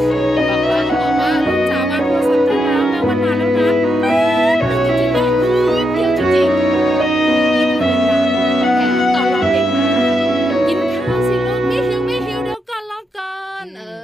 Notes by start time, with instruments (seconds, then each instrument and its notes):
Already playing: grand piano B1 B4, ambient pad C#4 D#4 B4, cello D#4, viola G#4, violin B4
0.10 violin C#5, grand piano C#5
0.36 grand piano C#4 D#4 B4 D#5, viola F#4, violin D#5
0.63 violin E5, grand piano E5
0.89 grand piano C#4 D#4 B4 F#5, cello C#4, viola D#4, violin F#5
1.18 viola C#4, cello D#4
1.43 grand piano F#2, viola B3, ambient pad F#4, cello F#4, violin D#5
1.47 grand piano D#5
1.73 viola B3, cello C#4
1.99 grand piano C#4 F#4 B4 C#5, viola C#4, cello D#4, violin C#5
2.23 violin B4, grand piano B4
2.50 grand piano C#4 F#4 G#4 B4, cello C#4, viola D#4, violin G#4
2.75 violin A#4, grand piano A#4
3.02 grand piano G#2 B4, ambient pad B3 E4, cello B3, viola E4, violin B4
3.56 grand piano B3 E4 B4, cello E4, viola G#4
3.83 cello D#4, viola F#4
4.08 grand piano B3 E4 B4 E5, viola E4, cello E4, violin E5
4.36 viola B3
4.61 grand piano B1 C#5, viola C#4, ambient pad D#4, cello F#4, violin C#5
4.89 cello E4
5.14 grand piano B3 D#4 B4, cello D#4, viola D#4, violin B4
5.41 cello F#4, viola G#4
5.67 grand piano B3 D#4 B4, cello D#4
5.94 cello E4
6.19 grand piano F#2 C#5, ambient pad F#4 B4, cello F#4, viola F#4, violin C#5
6.46 cello D#4, viola E4
6.73 grand piano B3 F#4 B4, viola D#4
7.00 grand piano D#5, violin D#5
7.27 grand piano B3 F#4 B4, viola C#4
7.54 viola B3
7.80 grand piano F#2 E5, viola B3, cello C#4, violin E5
8.07 cello B3, viola C#4
8.34 grand piano B3 F#4 B4, viola C#4
8.61 viola D#4, grand piano F#5, violin F#5
8.88 grand piano B3 F#4 B4, viola E4
9.15 viola F#4
9.42 grand piano G2 E5, ambient pad B3, cello E4, viola G4, violin E5
9.69 cello C#4, viola E4
9.96 grand piano B3 F#4 B4, cello B3
10.25 cello C#4
10.50 grand piano B3 F#4 B4 C#5, cello D#4, violin C#5
10.81 cello E4
11.07 grand piano B1 B4, ambient pad C#4, cello F#4, viola F#4, violin B4
11.63 grand piano C#4 F#4 B4
12.19 grand piano C#4 F#4 B4